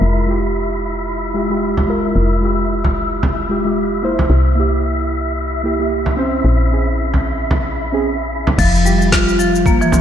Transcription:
0.00 2.14 F1 medium
0.00 0.25 G#3 medium
0.00 8.60 E4 medium
0.00 0.25 F4 medium
0.00 0.26 A#4 medium
0.00 8.60 E5 medium
0.26 1.32 G#3 medium
0.26 1.33 F4 medium
0.30 1.34 G4 medium
1.34 1.47 G#3 medium
1.34 1.47 F4 medium
1.34 1.48 G4 medium
1.50 1.86 G#3 medium
1.50 1.86 F4 medium
1.50 1.87 G4 medium
1.77 frame drum medium
1.88 2.39 G#3 medium
1.88 2.40 F4 medium
1.88 2.40 A#4 medium
2.16 4.28 F1 medium
2.40 3.46 G#3 medium
2.40 3.47 F4 medium
2.45 3.48 G4 medium
2.84 frame drum medium
3.23 frame drum medium
3.49 3.61 G#3 medium
3.49 3.62 F4 medium
3.49 3.62 G4 medium
3.65 4.00 G#3 medium
3.65 4.01 F4 medium
3.65 4.01 G4 medium
4.02 4.54 A#3 medium
4.02 4.54 E4 medium
4.02 4.55 C5 medium
4.19 frame drum medium
4.30 6.42 C2 medium
4.55 5.61 A#3 medium
4.55 5.62 E4 medium
4.60 5.63 G4 medium
5.64 5.76 A#3 medium
5.64 5.76 E4 medium
5.64 5.77 G4 medium
5.79 6.15 A#3 medium
5.79 6.15 E4 medium
5.79 6.16 G4 medium
6.06 frame drum medium
6.17 6.68 C4 medium
6.17 6.69 C#4 medium
6.17 6.69 C5 medium
6.44 8.57 A#1 medium
6.69 7.75 C4 medium
6.69 7.76 C#4 medium
6.74 7.77 G#4 medium
7.14 frame drum medium
7.51 frame drum medium
7.92 8.03 C4 medium
7.92 8.04 C#4 medium
7.92 8.04 G#4 medium
8.47 frame drum medium
8.58 10.00 F1 loud
8.58 8.73 F3 medium
8.58 10.00 C4 medium
8.58 10.00 C5 medium
8.58 kick loud
8.58 crash loud
8.58 shaker soft
8.75 shaker soft
8.85 9.11 G3 medium
8.85 9.90 F4 medium
8.85 9.91 G4 medium
8.85 shaker medium
9.02 shaker soft
9.12 9.38 F4 medium
9.12 kick loud
9.12 snare loud
9.12 shaker soft
9.28 shaker soft
9.39 9.54 F3 medium
9.39 shaker medium
9.55 shaker soft
9.66 9.81 A#3 loud
9.66 kick loud
9.66 shaker soft
9.81 10.00 E3 loud
9.81 shaker soft
9.92 frame drum medium
9.92 shaker medium

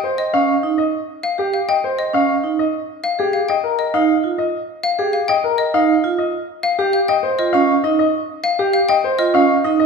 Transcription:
0.04 0.23 C5 medium
0.18 0.38 D#5 medium
0.34 0.53 C#4 medium
0.34 0.53 F5 medium
0.63 0.83 D#4 medium
0.78 0.98 D#5 medium
1.23 1.43 F5 medium
1.38 1.58 G4 medium
1.54 1.73 F5 medium
1.69 1.88 D#5 medium
1.69 1.88 G5 medium
1.84 2.03 C5 medium
1.99 2.18 D#5 medium
2.13 2.33 C#4 medium
2.13 2.33 F5 medium
2.44 2.63 D#4 medium
2.59 2.78 D#5 medium
3.04 3.23 F5 medium
3.19 3.38 G4 medium
3.19 3.38 G#4 medium
3.33 3.53 F5 medium
3.49 3.68 D#5 medium
3.49 3.68 G5 medium
3.64 3.83 A#4 medium
3.79 3.98 D#5 medium
3.94 4.13 D#4 medium
3.94 4.13 F5 medium
4.24 4.43 F4 medium
4.38 4.58 D#5 medium
4.83 5.03 F5 medium
4.99 5.18 G4 medium
4.99 5.18 G#4 medium
5.13 5.33 F5 medium
5.28 5.48 D#5 medium
5.28 5.48 G5 medium
5.44 5.63 A#4 medium
5.58 5.78 D#5 medium
5.74 5.93 D#4 medium
5.74 5.93 F5 medium
6.04 6.23 F4 medium
6.18 6.38 D#5 medium
6.63 6.83 F5 medium
6.79 6.98 G4 medium
6.93 7.13 F5 medium
7.08 7.28 D#5 medium
7.08 7.28 G5 medium
7.23 7.43 C5 medium
7.39 7.58 F4 medium
7.39 7.58 D#5 medium
7.53 7.73 C#4 medium
7.53 7.73 F5 medium
7.84 8.03 D#4 medium
7.84 7.98 D#5 medium
7.99 8.18 D#5 medium
8.44 8.63 F5 medium
8.59 8.78 G4 medium
8.73 8.93 F5 medium
8.89 9.08 D#5 medium
8.89 9.08 G5 medium
9.04 9.23 C5 medium
9.19 9.38 F4 medium
9.19 9.38 D#5 medium
9.34 9.53 C#4 medium
9.34 9.53 F5 medium
9.64 9.83 D#4 medium
9.64 9.78 D#5 medium
9.80 9.86 D#5 medium

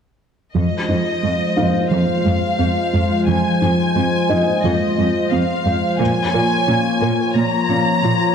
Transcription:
0.54 0.63 F2 soft
0.54 0.75 F3 medium
0.54 5.96 F3 medium
0.54 5.96 G#3 soft
0.54 5.96 F4 soft
0.54 5.96 C5 medium
0.54 1.87 D#5 medium
0.89 0.98 F2 soft
0.89 1.09 D#4 soft
1.23 1.32 F2 soft
1.23 1.43 G#3 soft
1.57 1.66 F2 soft
1.57 1.77 D#4 soft
1.57 3.57 F5 soft
1.91 1.99 F2 soft
1.91 2.12 F3 medium
1.91 3.25 F5 medium
2.25 2.34 F2 soft
2.25 2.45 G#3 soft
2.59 2.68 F2 soft
2.59 2.80 C4 soft
2.93 3.02 F2 soft
2.93 3.14 G#3 soft
3.27 3.36 F2 soft
3.27 3.48 F3 medium
3.27 4.61 G#5 medium
3.62 3.71 F2 soft
3.62 3.82 D#4 soft
3.96 4.04 F2 soft
3.96 4.16 G#3 soft
4.30 4.39 F2 soft
4.30 4.50 D#4 soft
4.30 6.30 D#5 soft
4.63 4.72 F2 soft
4.63 4.84 F3 medium
4.63 5.32 D#5 soft
4.98 5.06 F2 soft
4.98 5.18 G#3 soft
5.32 5.40 F2 soft
5.32 5.52 C4 soft
5.32 6.00 F5 medium
5.66 5.74 F2 soft
5.66 5.86 G#3 soft
6.00 6.08 A#2 soft
6.00 8.35 F3 soft
6.00 6.20 A#3 medium
6.00 8.35 A#3 soft
6.00 8.35 F4 medium
6.00 8.35 C#5 medium
6.00 7.36 G#5 medium
6.34 6.42 A#2 soft
6.34 6.55 A#4 medium
6.68 6.76 A#2 soft
6.68 6.89 C#4 soft
7.01 7.09 A#2 soft
7.01 7.22 A#4 medium
7.35 7.43 A#2 soft
7.35 7.57 A#3 medium
7.35 8.35 A#5 medium
7.69 7.77 A#2 soft
7.69 7.91 C#4 soft
8.04 8.12 A#2 soft
8.04 8.25 F4 soft

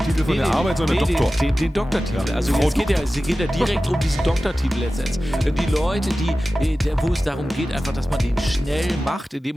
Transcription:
0.00 0.34 A#1 loud
0.00 snare medium
0.00 low woodblock medium
0.10 kick loud
0.10 shaker medium
0.18 closed hi-hat medium
0.35 0.81 F1 medium
0.45 shaker medium
0.53 snare loud
0.53 closed hi-hat medium
0.70 low woodblock medium
0.80 1.13 C2 medium
0.88 closed hi-hat medium
0.97 low woodblock medium
1.05 kick medium
1.05 shaker medium
1.11 low woodblock soft
1.11 shaker medium
1.17 low woodblock soft
1.17 shaker soft
1.19 1.66 A#1 loud
1.19 kick loud
1.19 closed hi-hat soft
1.19 low woodblock soft
1.24 closed hi-hat soft
1.24 low woodblock soft
1.27 closed hi-hat soft
1.27 low woodblock soft
1.29 closed hi-hat medium
1.29 low woodblock soft
1.34 closed hi-hat medium
1.37 kick medium
1.37 closed hi-hat medium
1.37 low woodblock medium
1.49 kick loud
1.57 closed hi-hat medium
1.75 2.11 F1 medium
1.92 snare loud
1.92 closed hi-hat medium
1.92 low woodblock medium
2.09 3.13 A#1 loud
2.19 shaker soft
2.27 closed hi-hat medium
2.54 low woodblock medium
2.54 shaker medium
2.62 kick loud
2.62 closed hi-hat medium
2.79 kick medium
2.79 snare medium
2.79 closed hi-hat soft
2.79 low woodblock medium
2.89 kick loud
2.89 shaker medium
2.97 closed hi-hat medium
3.06 shaker soft
3.14 3.48 F1 medium
3.14 closed hi-hat soft
3.24 shaker medium
3.32 snare loud
3.32 closed hi-hat medium
3.49 3.85 F1 medium
3.49 low woodblock medium
3.67 closed hi-hat medium
3.76 low woodblock medium
3.84 4.00 C2 medium
3.84 closed hi-hat soft
3.84 shaker medium
3.94 low woodblock medium
4.01 4.45 F1 loud
4.01 kick loud
4.01 closed hi-hat medium
4.01 crash medium
4.19 kick medium
4.19 low woodblock medium
4.28 kick loud
4.36 closed hi-hat medium
4.54 4.90 C2 medium
4.71 snare loud
4.71 closed hi-hat medium
4.71 low woodblock medium
4.88 5.92 F1 loud
4.98 shaker soft
5.06 closed hi-hat medium
5.33 low woodblock medium
5.33 shaker medium
5.41 kick loud
5.41 closed hi-hat medium
5.59 snare medium
5.59 low woodblock medium
5.68 kick loud
5.68 shaker medium
5.70 shaker medium
5.73 shaker soft
5.75 closed hi-hat medium
5.75 shaker soft
5.77 shaker soft
5.80 shaker soft
5.83 shaker soft
5.93 6.39 C2 medium
6.03 shaker medium
6.11 snare loud
6.11 closed hi-hat medium
6.28 low woodblock medium
6.38 6.71 G#1 medium
6.46 closed hi-hat medium
6.55 low woodblock medium
6.63 kick medium
6.63 shaker medium
6.80 7.24 F1 loud
6.80 kick loud
6.80 closed hi-hat medium
6.98 kick medium
6.98 low woodblock medium
7.07 kick loud
7.15 closed hi-hat medium
7.33 7.69 C2 medium
7.50 snare loud
7.50 closed hi-hat medium
7.50 low woodblock medium
7.68 8.71 F1 loud
7.77 shaker soft
7.85 closed hi-hat medium
8.12 low woodblock medium
8.12 shaker medium
8.20 kick loud
8.20 closed hi-hat medium
8.37 kick medium
8.37 snare medium
8.37 low woodblock medium
8.47 kick loud
8.47 shaker medium
8.55 closed hi-hat medium
8.65 shaker soft
8.67 shaker soft
8.70 9.06 C2 medium
8.70 shaker soft
8.72 shaker soft
8.76 shaker soft
8.78 shaker soft
8.82 shaker medium
8.90 snare loud
8.90 closed hi-hat medium
9.07 closed hi-hat soft
9.07 low woodblock medium

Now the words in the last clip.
die Titel von Nee, der nee, Arbeit, sondern nee, Doktor. Den, den, den Doktortitel. Ja, Also Frau es geht, ja, Doktor. es geht ja direkt um diesen Doktortitel letztendlich. Die Leute, die, äh, wo es darum geht, einfach, dass man den schnell macht, indem